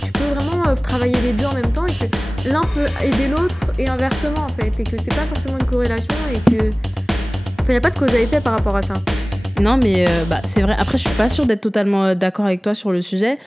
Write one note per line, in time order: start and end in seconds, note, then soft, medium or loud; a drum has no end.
0.02 0.12 G2 medium
0.02 closed hi-hat medium
0.02 cabasa soft
0.15 0.34 G1 loud
0.15 kick loud
0.15 snare loud
0.15 closed hi-hat medium
0.15 cabasa soft
0.27 closed hi-hat soft
0.27 cabasa soft
0.40 0.49 G2 loud
0.40 open hi-hat loud
0.40 cabasa medium
0.52 0.62 G2 medium
0.52 closed hi-hat medium
0.52 cabasa soft
0.64 0.84 G1 loud
0.64 kick loud
0.64 closed hi-hat soft
0.64 cabasa soft
0.77 closed hi-hat soft
0.77 cabasa soft
0.89 0.99 G2 medium
0.89 open hi-hat loud
0.89 cabasa medium
1.01 1.11 G2 medium
1.01 closed hi-hat medium
1.01 cabasa soft
1.14 1.24 G1 medium
1.14 kick loud
1.14 snare loud
1.14 closed hi-hat medium
1.14 cabasa soft
1.26 closed hi-hat soft
1.26 cabasa soft
1.39 1.48 G2 loud
1.39 open hi-hat loud
1.39 cabasa medium
1.51 1.61 G2 medium
1.51 closed hi-hat medium
1.51 cabasa soft
1.64 1.73 G1 loud
1.64 kick loud
1.64 closed hi-hat medium
1.64 cabasa soft
1.76 closed hi-hat soft
1.76 cabasa soft
1.88 1.98 G2 medium
1.88 open hi-hat loud
1.88 cabasa medium
2.00 2.10 G2 loud
2.00 closed hi-hat medium
2.00 cabasa soft
2.13 2.32 G1 medium
2.13 kick loud
2.13 snare loud
2.13 closed hi-hat medium
2.13 cabasa soft
2.26 closed hi-hat soft
2.26 cabasa soft
2.38 2.48 G2 medium
2.38 open hi-hat loud
2.38 cabasa medium
2.50 2.60 G2 medium
2.50 closed hi-hat medium
2.50 cabasa soft
2.63 2.82 F1 loud
2.63 kick loud
2.63 closed hi-hat soft
2.63 crash medium
2.75 closed hi-hat soft
2.87 2.97 F2 medium
2.87 closed hi-hat medium
3.00 3.09 F2 medium
3.00 closed hi-hat medium
3.12 3.22 F1 loud
3.12 kick loud
3.12 snare loud
3.12 closed hi-hat medium
3.25 closed hi-hat soft
3.37 3.47 F2 medium
3.37 closed hi-hat loud
3.49 3.59 F2 medium
3.49 closed hi-hat medium
3.62 3.72 F1 loud
3.62 kick loud
3.62 closed hi-hat medium
3.74 closed hi-hat soft
3.87 3.96 F2 medium
3.87 closed hi-hat medium
3.99 4.09 F2 medium
3.99 closed hi-hat medium
4.11 4.31 F1 loud
4.11 kick loud
4.11 snare loud
4.11 closed hi-hat medium
4.24 closed hi-hat soft
4.36 4.46 F2 loud
4.36 closed hi-hat medium
4.48 4.58 F2 medium
4.48 closed hi-hat medium
4.61 4.80 F1 loud
4.61 kick loud
4.61 closed hi-hat soft
4.73 closed hi-hat soft
4.86 4.96 F2 medium
4.86 closed hi-hat medium
4.98 5.08 F2 medium
4.98 closed hi-hat medium
5.11 5.20 F1 loud
5.11 kick loud
5.11 snare loud
5.11 closed hi-hat medium
5.23 closed hi-hat soft
5.35 5.45 F2 loud
5.35 closed hi-hat loud
5.48 5.57 F2 medium
5.48 closed hi-hat soft
5.60 5.70 F1 loud
5.60 kick loud
5.60 closed hi-hat medium
5.73 closed hi-hat soft
5.85 5.95 F2 medium
5.85 closed hi-hat medium
5.97 6.07 F2 medium
5.97 closed hi-hat medium
6.10 6.29 F1 medium
6.10 kick loud
6.10 snare loud
6.10 closed hi-hat medium
6.22 closed hi-hat soft
6.35 6.44 F2 medium
6.35 closed hi-hat medium
6.47 6.57 F2 medium
6.47 closed hi-hat medium
6.59 6.79 G1 loud
6.59 kick loud
6.59 closed hi-hat soft
6.72 closed hi-hat soft
6.84 6.94 G2 medium
6.84 closed hi-hat medium
6.97 7.06 G2 medium
6.97 closed hi-hat medium
7.09 7.19 G1 loud
7.09 kick loud
7.09 snare loud
7.09 closed hi-hat medium
7.22 closed hi-hat soft
7.34 7.43 G2 medium
7.34 closed hi-hat medium
7.46 7.56 G2 medium
7.46 closed hi-hat soft
7.59 7.68 G1 loud
7.59 kick loud
7.59 closed hi-hat medium
7.71 closed hi-hat soft
7.83 7.93 G2 medium
7.83 closed hi-hat medium
7.96 8.05 G2 medium
7.96 closed hi-hat soft
8.08 8.28 G1 loud
8.08 kick loud
8.08 snare loud
8.08 closed hi-hat medium
8.21 closed hi-hat soft
8.33 8.43 G2 medium
8.33 closed hi-hat medium
8.45 8.55 G2 medium
8.45 closed hi-hat medium
8.58 8.77 G1 loud
8.58 kick loud
8.58 closed hi-hat soft
8.70 closed hi-hat soft
8.82 8.92 G2 medium
8.82 closed hi-hat medium
8.95 9.05 G2 medium
8.95 closed hi-hat medium
9.07 9.17 G1 loud
9.07 kick loud
9.07 snare loud
9.07 closed hi-hat soft
9.20 closed hi-hat soft
9.32 9.42 G2 medium
9.32 closed hi-hat medium
9.45 9.54 G2 medium
9.45 closed hi-hat soft
9.57 9.76 G1 medium
9.57 kick loud
9.57 closed hi-hat medium
9.69 closed hi-hat soft
9.82 9.91 G2 medium
9.82 closed hi-hat medium
9.94 10.04 G2 medium
9.94 closed hi-hat medium
10.07 10.16 G1 medium
10.07 kick loud
10.07 snare loud
10.07 closed hi-hat medium
10.19 closed hi-hat soft
10.31 10.41 G2 medium
10.31 closed hi-hat medium
10.44 10.53 G2 medium
10.44 closed hi-hat soft
10.56 10.76 F1 loud
10.56 kick loud
10.56 closed hi-hat soft
10.56 cabasa soft
10.68 closed hi-hat soft
10.68 cabasa soft
10.81 10.91 F2 medium
10.81 open hi-hat loud
10.81 cabasa medium
10.93 11.03 F2 medium
10.93 closed hi-hat soft
10.93 cabasa soft
11.06 11.15 F1 medium
11.06 kick loud
11.06 snare loud
11.06 closed hi-hat soft
11.06 cabasa soft
11.18 closed hi-hat soft
11.18 cabasa soft
11.30 11.40 F2 medium
11.30 open hi-hat medium
11.30 cabasa medium
11.43 11.48 F2 medium
11.43 closed hi-hat soft
11.43 cabasa soft